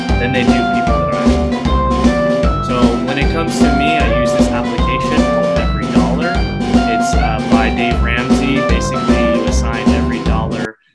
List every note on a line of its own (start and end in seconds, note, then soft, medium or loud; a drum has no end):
0.09 0.53 G2 medium
0.09 0.46 G3 loud
0.09 0.48 G5 loud
0.09 kick loud
0.09 snare soft
0.33 snare soft
0.41 snare soft
0.47 0.71 G3 medium
0.47 0.72 B3 loud
0.47 0.71 F4 loud
0.47 0.88 F5 loud
0.47 kick medium
0.47 snare loud
0.47 hi-hat pedal medium
0.72 0.87 B3 soft
0.72 0.86 F4 medium
0.72 muted upright bass stroke medium
0.72 snare soft
0.87 1.08 E2 medium
0.87 1.62 D3 medium
0.87 1.51 D5 medium
0.87 kick loud
0.87 snare soft
1.11 muted upright bass stroke medium
1.11 snare soft
1.19 snare soft
1.26 1.47 D2 medium
1.26 1.50 G3 medium
1.26 1.50 B3 medium
1.26 1.49 F4 loud
1.26 kick medium
1.26 snare loud
1.26 hi-hat pedal medium
1.50 1.65 B3 soft
1.50 1.64 F4 medium
1.50 1.57 B4 medium
1.50 muted upright bass stroke medium
1.50 snare soft
1.65 2.10 C2 medium
1.65 2.41 C3 medium
1.65 2.06 C5 loud
1.65 kick loud
1.65 snare soft
1.90 snare soft
1.97 snare soft
2.04 2.28 E3 medium
2.04 2.28 G3 medium
2.04 2.29 C4 loud
2.04 2.27 E4 loud
2.04 2.46 D5 medium
2.04 kick medium
2.04 snare loud
2.04 hi-hat pedal medium
2.29 2.44 C4 medium
2.29 2.43 E4 medium
2.29 muted upright bass stroke medium
2.29 snare soft
2.43 2.88 G1 medium
2.43 3.19 G2 medium
2.43 3.04 E5 loud
2.43 kick loud
2.43 snare soft
2.68 snare soft
2.75 snare soft
2.82 3.06 E3 medium
2.82 3.06 G3 loud
2.82 3.07 C4 medium
2.82 3.06 E4 loud
2.82 kick medium
2.82 snare loud
2.82 hi-hat pedal medium
3.07 3.22 C4 soft
3.07 3.21 E4 medium
3.07 3.20 G5 medium
3.07 muted upright bass stroke medium
3.07 snare soft
3.21 3.39 G1 medium
3.21 3.59 G3 medium
3.21 3.60 G5 loud
3.21 kick loud
3.21 snare soft
3.47 muted upright bass stroke medium
3.47 snare soft
3.54 snare soft
3.60 3.82 B1 medium
3.60 3.84 G3 medium
3.60 3.85 B3 medium
3.60 3.84 F4 loud
3.60 4.01 F5 loud
3.60 kick medium
3.60 snare loud
3.60 hi-hat pedal medium
3.85 4.00 B3 medium
3.85 3.99 F4 medium
3.85 muted upright bass stroke medium
3.85 snare soft
4.00 4.21 A1 medium
4.00 4.75 D3 loud
4.00 4.63 D5 medium
4.00 kick loud
4.00 snare soft
4.25 muted upright bass stroke medium
4.25 snare soft
4.32 snare soft
4.38 4.60 G1 medium
4.38 4.62 G3 medium
4.38 4.63 B3 loud
4.38 4.63 F4 medium
4.38 kick medium
4.38 snare loud
4.38 hi-hat pedal medium
4.64 4.79 B3 soft
4.64 4.78 F4 medium
4.64 4.77 B4 medium
4.64 muted upright bass stroke medium
4.64 snare soft
4.78 5.23 F1 medium
4.78 5.53 F2 loud
4.78 5.15 C5 medium
4.78 kick loud
4.78 snare soft
5.03 snare soft
5.10 snare soft
5.16 5.41 F3 medium
5.16 5.41 A3 medium
5.16 5.41 C4 medium
5.16 5.40 F4 loud
5.16 5.58 D5 loud
5.16 kick medium
5.16 snare loud
5.16 hi-hat pedal medium
5.42 5.56 C4 medium
5.42 5.56 F4 medium
5.42 muted upright bass stroke medium
5.42 snare soft
5.56 5.77 B1 medium
5.56 5.94 E3 medium
5.56 6.21 E5 medium
5.56 kick loud
5.56 snare soft
5.81 muted upright bass stroke medium
5.81 snare soft
5.88 snare soft
5.95 6.17 A1 medium
5.95 6.33 F3 medium
5.95 kick medium
5.95 snare loud
5.95 hi-hat pedal medium
6.20 6.36 F5 medium
6.20 muted upright bass stroke medium
6.20 snare soft
6.34 6.79 G1 medium
6.34 6.72 G3 medium
6.34 6.75 G5 loud
6.34 kick loud
6.34 snare soft
6.60 snare soft
6.67 snare soft
6.73 6.97 G3 medium
6.73 6.98 B3 medium
6.73 6.97 F4 medium
6.73 7.14 F5 medium
6.73 kick medium
6.73 snare loud
6.73 hi-hat pedal medium
6.98 7.13 B3 soft
6.98 7.12 F4 medium
6.98 muted upright bass stroke medium
6.98 snare soft
7.13 7.34 A1 medium
7.13 7.88 D3 loud
7.13 7.51 G5 medium
7.13 kick loud
7.13 snare soft
7.38 muted upright bass stroke medium
7.38 snare soft
7.45 snare soft
7.52 7.73 B1 medium
7.52 7.75 G3 medium
7.52 7.76 B3 medium
7.52 7.75 F4 medium
7.52 7.78 G5 loud
7.52 kick medium
7.52 snare loud
7.52 hi-hat pedal medium
7.76 7.91 B3 soft
7.76 7.90 F4 medium
7.76 7.92 F5 medium
7.76 muted upright bass stroke medium
7.76 snare soft
7.91 8.15 C2 medium
7.91 8.66 C3 loud
7.91 8.57 E5 loud
7.91 kick loud
7.91 snare soft
8.16 muted upright bass stroke medium
8.16 snare soft
8.30 8.54 A1 loud
8.30 8.54 E3 medium
8.30 8.54 G3 loud
8.30 8.54 C4 medium
8.30 8.53 E4 loud
8.30 snare loud
8.30 hi-hat pedal medium
8.55 8.70 C4 soft
8.55 8.69 E4 medium
8.55 8.69 D5 medium
8.55 muted upright bass stroke medium
8.55 snare soft
8.69 8.93 G1 medium
8.69 9.45 G2 medium
8.69 8.95 C5 medium
8.69 kick loud
8.69 snare soft
8.94 9.07 E5 loud
8.94 muted upright bass stroke medium
8.94 snare soft
9.01 snare soft
9.08 9.32 B1 medium
9.08 9.32 E3 medium
9.08 9.32 G3 medium
9.08 9.33 C4 medium
9.08 9.31 E4 loud
9.08 9.34 D5 loud
9.08 snare loud
9.08 hi-hat pedal medium
9.33 9.48 C4 soft
9.33 9.47 E4 medium
9.33 10.65 C5 medium
9.33 muted upright bass stroke medium
9.33 snare soft
9.47 9.71 C2 medium
9.47 10.23 C3 medium
9.47 kick loud
9.47 snare soft
9.72 muted upright bass stroke medium
9.72 snare soft
9.86 10.11 D2 medium
9.86 10.10 E3 medium
9.86 10.10 G3 medium
9.86 10.11 C4 medium
9.86 10.10 E4 loud
9.86 snare loud
9.86 hi-hat pedal medium
10.11 10.26 C4 soft
10.11 10.25 E4 medium
10.11 muted upright bass stroke medium
10.11 snare soft
10.26 10.50 E2 medium
10.26 10.65 G2 loud
10.26 kick loud
10.26 snare soft
10.50 muted upright bass stroke medium
10.50 snare soft
10.58 snare soft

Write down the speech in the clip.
than they do people that are actually working out. So when it comes to me, I use this application called Every Dollar. It's uh, by Dave Ramsey. Basically, you assign every dollar